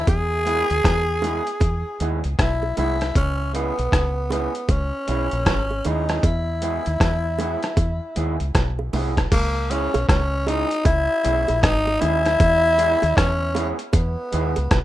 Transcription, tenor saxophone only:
0.09 G#4
2.40 E4
2.78 E4
3.17 C#4
3.55 B3
4.32 B3
4.71 C#4
5.87 D#4
6.25 E4
9.33 A#3
9.71 C#4
10.09 C#4
10.48 D#4
10.86 E4
11.63 D#4
12.01 E4
13.17 C#4
13.94 B3

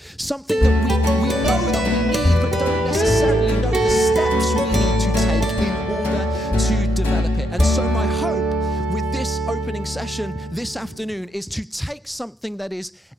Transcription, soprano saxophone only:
0.89 G4
1.03 A4
1.27 B4
1.44 D5
1.67 B4
2.09 B4
2.51 G4
2.90 E4
3.30 D4
3.73 F#4
4.14 F#4
4.56 A4
4.69 A4
5.14 C#5
5.40 A4
7.59 A4

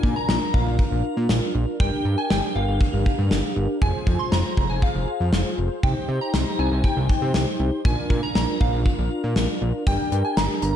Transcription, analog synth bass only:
0.03 A#2
0.29 A#1
0.54 A#1
0.67 A#1
0.92 A#1
1.17 A#2
1.30 A#1
1.55 A#1
1.80 G1
2.05 G2
2.30 G1
2.56 G1
2.68 G1
2.93 G1
3.19 G2
3.31 G1
3.56 G1
3.82 F1
4.07 F2
4.32 F1
4.57 F1
4.70 F1
4.95 F1
5.20 F2
5.33 F1
5.58 F1
5.83 C2
6.09 C3
6.34 C2
6.59 C2
6.72 C2
6.97 C2
7.22 C3
7.35 C2
7.60 C2
7.85 A#1
8.10 A#2
8.35 A#1
8.61 A#1
8.73 A#1
8.98 A#1
9.24 A#2
9.36 A#1
9.62 A#1
9.87 G1
10.12 G2
10.37 G1
10.62 G1

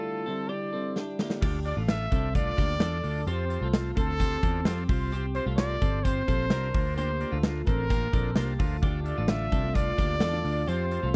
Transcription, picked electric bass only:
1.43 D2
1.77 A1
2.12 C2
2.59 D2
2.80 E2
3.04 D2
3.27 F2
3.61 C2
3.97 D2
4.43 E2
4.65 F2
4.89 C2
5.46 C2
5.82 G1
6.28 A#1
6.51 C2
6.74 D2
7.33 D2
7.68 A1
8.14 A#1
8.37 C2
8.60 D2
8.83 D2
9.18 A1
9.52 C2
9.98 D2
10.22 E2
10.45 D2
10.68 F2
11.03 C2

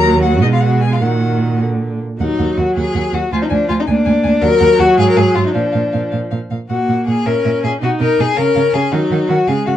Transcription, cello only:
Already playing: D#2
0.42 B2
1.01 A#2
2.20 D#2
2.39 D#2
2.58 D#2
2.77 D#2
2.95 D#2
3.13 D#2
3.32 D2
3.51 D2
3.69 D2
3.88 D2
4.06 D2
4.24 D2
4.42 D#2
4.61 D#2
4.80 D#2
4.98 G#2
5.17 G#2
5.36 G#2
5.55 A#2
5.74 A#2
5.94 A#2
6.13 A#2
6.31 A#2
6.51 A#2
6.70 A#2
6.89 A#2
7.07 A#2
7.26 A#2
7.45 A#2
7.64 A#2
7.82 B2
8.00 B2
8.19 B2
8.38 C#3
8.56 C#3
8.74 C#3
8.92 D#3
9.11 D#3
9.29 D#3
9.48 C#3
9.68 C#3

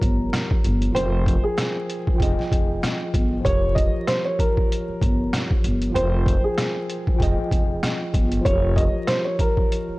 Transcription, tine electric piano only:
Already playing: F3 F4 G4 A#4 C#5
0.90 F3 F4
0.95 A#4 G5
0.99 C5
2.14 F3 F4
2.18 G#4 G5
2.23 D#5
3.40 F3 F4
3.45 G4 A#4
3.49 C#5
5.90 F3 F4
5.94 A#4 G5
5.99 C5
7.14 F3 F4
7.18 G#4 G5
7.23 D#5
8.41 F3 F4
8.45 G4 A#4
8.49 C#5

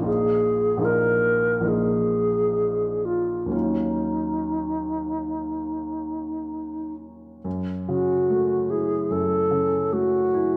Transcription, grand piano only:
0.00 A#1 F3 A#3 D#4
0.04 F4
0.77 A#1 F3 A#3
0.81 D#4 F4
1.60 A#1 F3 A#3
1.65 D#4 F4
3.46 D#2 F#3 A#3
3.50 C#4 F4
7.44 F#2
7.88 C#3
8.30 A3
8.71 E4
9.10 F#2
9.51 C#3
9.93 A3
10.34 E4

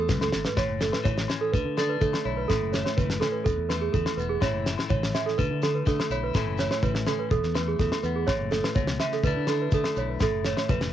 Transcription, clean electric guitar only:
Already playing: A3 E4
0.09 F#2
0.33 G#2
0.57 A2
0.81 A3
1.04 E3
1.29 C#4
1.55 D3
1.79 D4
2.01 A3
2.26 E4
2.51 A2
2.76 A3
2.99 E3
3.23 C#4
3.47 E2
3.71 A3
3.95 E3
4.20 B3
4.42 A2 E3 A3 C#4 E4
4.67 A3
4.89 E3
5.15 C#4
5.39 D3
5.86 A3
6.11 E4
6.35 A2 E3 A3 C#4 E4
6.60 A3
6.83 E3
7.07 C#4
7.30 E2
7.55 A3
7.80 E3
8.05 B3
8.28 A2
8.52 A3
8.76 B2
9.02 C#3
9.25 D3 A3 D4 E4
9.51 D4
9.74 A3
9.99 E4
10.23 A2
10.47 A3
10.70 E3

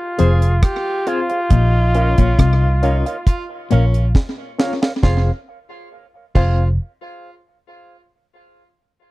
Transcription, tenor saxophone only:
0.19 G#4
0.63 F4
1.51 D#4
2.18 C#4
2.39 D#4
2.83 D#4
3.27 F4
3.71 C#4
5.03 F4
6.35 F4

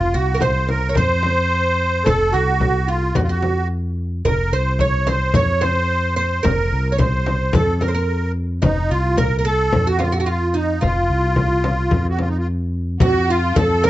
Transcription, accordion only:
Already playing: F4
0.14 F#4
0.41 C5
0.68 A#4
0.96 C5
2.04 A4
2.32 F#4
2.87 F4
3.15 F#4
3.23 F4
3.31 F#4
4.27 A#4
4.53 C5
4.81 C#5
5.09 C5
5.35 C#5
5.61 C5
6.16 C5
6.43 A#4
6.92 C#5
6.99 C5
7.55 A4
7.81 A#4
8.63 D#4
8.89 F4
9.18 A#4
9.38 A#4
9.46 A4
9.88 F#4
10.00 F4
10.16 F#4 A4
10.22 F#4
10.29 F4
10.56 D#4
10.84 F4
12.09 F#4
12.20 F4
12.28 D#4
12.39 F4
13.03 F#4
13.30 F4
13.57 A4
13.84 A#4

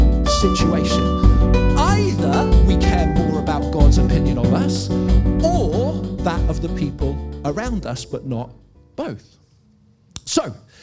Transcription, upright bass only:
Already playing: D2
0.60 D2
1.23 G1
1.88 G1
2.52 D2
3.16 D2
3.80 G1
4.44 G1
5.08 G1
5.54 G1
5.72 G1
6.18 D2
6.36 G1
6.82 D2
7.00 D2
7.65 D2
8.11 G#1
8.29 G1
8.75 D2
8.94 G1
9.40 D2

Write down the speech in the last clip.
situation. Either we care more about God's opinion of us or that of the people around us, but not both. So,